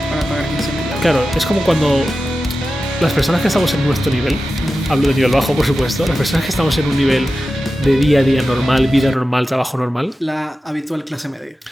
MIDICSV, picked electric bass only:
0, 0, Header, 1, 2, 480
1, 0, Start_track
1, 0, Key_signature, 4, "minor"
1, 0, Tempo, 372439
1, 1703, Time_signature, 4, 2, 24, 8
1, 11789, End_track
2, 0, Start_track
2, 0, Title_t, "Picked electric bass"
2, 0, Program_c, 0, 34
2, 19, Note_on_c, 0, 25, 97
2, 229, Note_off_c, 0, 25, 0
2, 270, Note_on_c, 0, 25, 92
2, 475, Note_off_c, 0, 25, 0
2, 493, Note_on_c, 0, 25, 105
2, 705, Note_off_c, 0, 25, 0
2, 744, Note_on_c, 0, 25, 94
2, 951, Note_off_c, 0, 25, 0
2, 984, Note_on_c, 0, 25, 103
2, 1190, Note_off_c, 0, 25, 0
2, 1208, Note_on_c, 0, 26, 80
2, 1719, Note_off_c, 0, 26, 0
2, 1719, Note_on_c, 0, 28, 114
2, 1918, Note_off_c, 0, 28, 0
2, 1940, Note_on_c, 0, 28, 96
2, 2147, Note_off_c, 0, 28, 0
2, 2178, Note_on_c, 0, 28, 93
2, 2386, Note_off_c, 0, 28, 0
2, 2422, Note_on_c, 0, 28, 95
2, 2628, Note_off_c, 0, 28, 0
2, 2665, Note_on_c, 0, 28, 89
2, 2869, Note_off_c, 0, 28, 0
2, 2901, Note_on_c, 0, 28, 95
2, 3106, Note_off_c, 0, 28, 0
2, 3156, Note_on_c, 0, 28, 91
2, 3561, Note_off_c, 0, 28, 0
2, 3612, Note_on_c, 0, 25, 101
2, 3820, Note_off_c, 0, 25, 0
2, 3846, Note_on_c, 0, 25, 105
2, 4057, Note_off_c, 0, 25, 0
2, 4115, Note_on_c, 0, 25, 89
2, 4306, Note_off_c, 0, 25, 0
2, 4314, Note_on_c, 0, 25, 101
2, 4530, Note_off_c, 0, 25, 0
2, 4564, Note_on_c, 0, 25, 95
2, 4775, Note_off_c, 0, 25, 0
2, 4826, Note_on_c, 0, 25, 99
2, 5028, Note_off_c, 0, 25, 0
2, 5049, Note_on_c, 0, 25, 88
2, 5465, Note_off_c, 0, 25, 0
2, 5549, Note_on_c, 0, 25, 93
2, 5761, Note_off_c, 0, 25, 0
2, 5769, Note_on_c, 0, 25, 82
2, 5883, Note_off_c, 0, 25, 0
2, 5904, Note_on_c, 0, 27, 83
2, 6003, Note_off_c, 0, 27, 0
2, 6011, Note_on_c, 0, 25, 82
2, 6124, Note_off_c, 0, 25, 0
2, 6131, Note_on_c, 0, 25, 73
2, 6243, Note_off_c, 0, 25, 0
2, 6265, Note_on_c, 0, 32, 103
2, 6365, Note_off_c, 0, 32, 0
2, 6373, Note_on_c, 0, 25, 77
2, 6485, Note_off_c, 0, 25, 0
2, 6507, Note_on_c, 0, 28, 101
2, 6612, Note_off_c, 0, 28, 0
2, 6623, Note_on_c, 0, 25, 82
2, 6730, Note_off_c, 0, 25, 0
2, 6741, Note_on_c, 0, 25, 80
2, 6849, Note_off_c, 0, 25, 0
2, 6873, Note_on_c, 0, 35, 105
2, 6971, Note_off_c, 0, 35, 0
2, 6979, Note_on_c, 0, 25, 72
2, 7088, Note_off_c, 0, 25, 0
2, 7101, Note_on_c, 0, 25, 81
2, 7209, Note_off_c, 0, 25, 0
2, 7227, Note_on_c, 0, 37, 98
2, 7333, Note_off_c, 0, 37, 0
2, 7340, Note_on_c, 0, 25, 80
2, 7449, Note_off_c, 0, 25, 0
2, 7460, Note_on_c, 0, 33, 102
2, 7565, Note_off_c, 0, 33, 0
2, 7572, Note_on_c, 0, 25, 74
2, 7685, Note_off_c, 0, 25, 0
2, 7696, Note_on_c, 0, 25, 85
2, 7807, Note_off_c, 0, 25, 0
2, 7822, Note_on_c, 0, 25, 85
2, 7921, Note_off_c, 0, 25, 0
2, 7928, Note_on_c, 0, 25, 78
2, 8043, Note_off_c, 0, 25, 0
2, 8069, Note_on_c, 0, 25, 79
2, 8174, Note_off_c, 0, 25, 0
2, 8182, Note_on_c, 0, 32, 102
2, 8291, Note_off_c, 0, 32, 0
2, 8425, Note_on_c, 0, 35, 87
2, 8644, Note_off_c, 0, 35, 0
2, 8666, Note_on_c, 0, 28, 81
2, 8773, Note_off_c, 0, 28, 0
2, 8788, Note_on_c, 0, 30, 103
2, 8885, Note_off_c, 0, 30, 0
2, 8892, Note_on_c, 0, 28, 85
2, 9118, Note_off_c, 0, 28, 0
2, 9128, Note_on_c, 0, 35, 85
2, 9356, Note_off_c, 0, 35, 0
2, 9381, Note_on_c, 0, 25, 85
2, 9601, Note_off_c, 0, 25, 0
2, 9607, Note_on_c, 0, 25, 77
2, 9834, Note_off_c, 0, 25, 0
2, 9849, Note_on_c, 0, 25, 78
2, 10076, Note_off_c, 0, 25, 0
2, 10105, Note_on_c, 0, 37, 84
2, 10325, Note_off_c, 0, 37, 0
2, 10345, Note_on_c, 0, 25, 86
2, 10562, Note_off_c, 0, 25, 0
2, 10569, Note_on_c, 0, 25, 83
2, 10797, Note_off_c, 0, 25, 0
2, 10811, Note_on_c, 0, 25, 76
2, 11038, Note_off_c, 0, 25, 0
2, 11058, Note_on_c, 0, 37, 84
2, 11283, Note_off_c, 0, 37, 0
2, 11314, Note_on_c, 0, 25, 99
2, 11532, Note_off_c, 0, 25, 0
2, 11558, Note_on_c, 0, 25, 82
2, 11775, Note_off_c, 0, 25, 0
2, 11789, End_track
0, 0, End_of_file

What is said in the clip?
Para pagar 15 mil euros. Claro, es como cuando las personas que estamos en nuestro nivel, hablo de nivel bajo, por supuesto, las personas que estamos en un nivel de día a día normal, vida normal, trabajo normal, La habitual clase media.